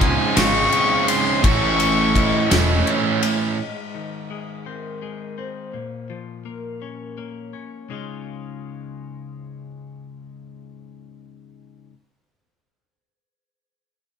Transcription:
Already playing: fingered electric bass C#2, overdriven electric guitar C#2 G#2 C#3 G#3 C4 F4, clean electric guitar C#2 C#4 F4
0.01 violin G#5, kick, ride
0.36 fingered electric bass G#1, overdriven electric guitar C#2 G#2 C#3 G#3 C4 F4, clean electric guitar C#3, vibraphone F5, violin C#6, snare, ride
0.72 clean electric guitar G#3, ride
1.07 clean electric guitar C#3, vibraphone C#5, violin C6, ride
1.43 fingered electric bass A1, overdriven electric guitar A2 E3 A3 C#4 E4 A4, clean electric guitar A2, violin C#6, kick, ride
1.79 clean electric guitar A4, ride
2.15 clean electric guitar E4, vibraphone D#5, kick, ride
2.50 fingered electric bass E1, overdriven electric guitar A2 E3 A3 C#4 E4 A4, clean electric guitar A3, snare, ride
2.87 clean electric guitar C#4, vibraphone C#5, ride
3.23 clean electric guitar A3, ride
3.58 clean electric guitar G#2, vibraphone D#5
3.94 clean electric guitar D#3
4.30 clean electric guitar G#3
4.66 clean electric guitar C4, vibraphone A#4
5.02 clean electric guitar G#3
5.38 clean electric guitar C4, vibraphone C5
5.74 clean electric guitar A#2
6.10 clean electric guitar F3
6.45 clean electric guitar A#3, vibraphone A#4
6.82 clean electric guitar C#4
7.18 clean electric guitar A#3, vibraphone C#5
7.53 clean electric guitar C#4
7.89 clean electric guitar C#2 G#2 C#3 G#3, vibraphone C#5
7.93 clean electric guitar F4

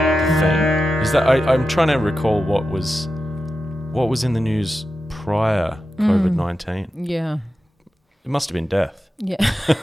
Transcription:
Already playing: tanpura D#2 A#2 D#3, sarangi D#4, bansuri D#5
0.28 tanpura D#3

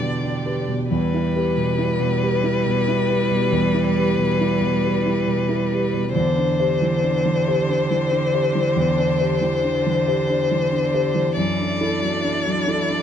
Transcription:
Already playing: grand piano E2 D4 G4 B4, cello D3, string section D4 D5 G5, violin D5
0.00 grand piano B2
0.23 grand piano D4
0.45 grand piano G4 B4
0.68 grand piano B2
0.90 grand piano E2, cello G3, string section E4 G4 B4, violin B4
1.14 grand piano E4
1.36 grand piano G4 B4
1.57 grand piano B2
1.78 grand piano E4
2.00 grand piano B2
2.22 grand piano G4 B4
2.44 grand piano E4
2.66 grand piano B2
2.88 grand piano E4
3.10 grand piano G4 B4
3.31 grand piano B2
3.52 grand piano E2
3.74 grand piano E4
3.96 grand piano G4 B4
4.18 grand piano B2
4.41 grand piano E4
4.62 grand piano B2
4.84 grand piano G4 B4
5.05 grand piano E4
5.28 grand piano B2
5.49 grand piano E4
5.71 grand piano G4 B4
5.94 grand piano B2
6.14 grand piano E2, cello D3, string section D4 G4 C5, violin C5
6.38 grand piano D4
6.60 grand piano G4 C5
6.82 grand piano E3
7.04 grand piano D4
7.25 grand piano E3
7.47 grand piano G4 C5
7.69 grand piano D4
7.91 grand piano E3
8.12 grand piano D4
8.34 grand piano G4 C5
8.55 grand piano E3
8.76 grand piano E2
8.98 grand piano D4
9.20 grand piano G4 C5
9.41 grand piano E3
9.64 grand piano D4
9.86 grand piano E3
10.08 grand piano G4 C5
10.29 grand piano D4
10.51 grand piano E3
10.72 grand piano D4
10.94 grand piano G4 C5
11.15 grand piano E3
11.37 grand piano F#2, cello E3, string section D4 E4 A4, violin D5
11.59 grand piano D4
11.81 grand piano E4 A4
12.02 grand piano F#3
12.24 grand piano D4
12.46 grand piano F#3
12.68 grand piano E4 A4
12.90 grand piano D4

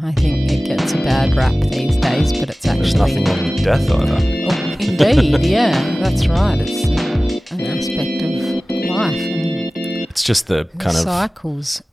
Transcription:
0.17 fingered electric bass C2, tonewheel organ G3 B3 D4 E4, kick, closed hi-hat
0.49 closed hi-hat
0.79 snare, clap, closed hi-hat
1.10 fingered electric bass B1, closed hi-hat
1.27 kick
1.40 fingered electric bass G1, tonewheel organ A3 B3 D4 F4, kick, closed hi-hat
1.70 tonewheel organ A3 B3 D4 F4, closed hi-hat
1.89 kick
2.03 snare, clap, closed hi-hat
2.20 kick
2.35 closed hi-hat
2.52 closed hi-hat
2.64 fingered electric bass A1, tonewheel organ G3 B3 C4 E4, closed hi-hat
2.95 kick, closed hi-hat
3.26 snare, clap, closed hi-hat
3.58 fingered electric bass G1, closed hi-hat
3.74 tonewheel organ G3 B3 C4 E4
3.87 fingered electric bass D2, tonewheel organ F3 A3 C4 E4, kick, closed hi-hat
4.05 snare
4.18 kick, closed hi-hat
4.50 snare, clap, closed hi-hat
4.80 tonewheel organ F3 A3 C4 E4, closed hi-hat
4.99 closed hi-hat
5.11 fingered electric bass C2, tonewheel organ G3 B3 D4 E4, kick, closed hi-hat
5.43 closed hi-hat
5.74 snare, clap, closed hi-hat
6.05 fingered electric bass B1, closed hi-hat
6.22 kick
6.35 fingered electric bass G1, tonewheel organ A3 B3 D4 F4, kick, closed hi-hat
6.65 tonewheel organ A3 B3 D4 F4, closed hi-hat
6.84 kick
6.98 snare, clap, closed hi-hat
7.15 kick
7.29 closed hi-hat
7.46 closed hi-hat
7.59 tonewheel organ G3 B3 C4 E4
8.69 tonewheel organ G3 B3 C4 E4
8.83 tonewheel organ F3 A3 C4 E4
9.75 tonewheel organ F3 A3 C4 E4

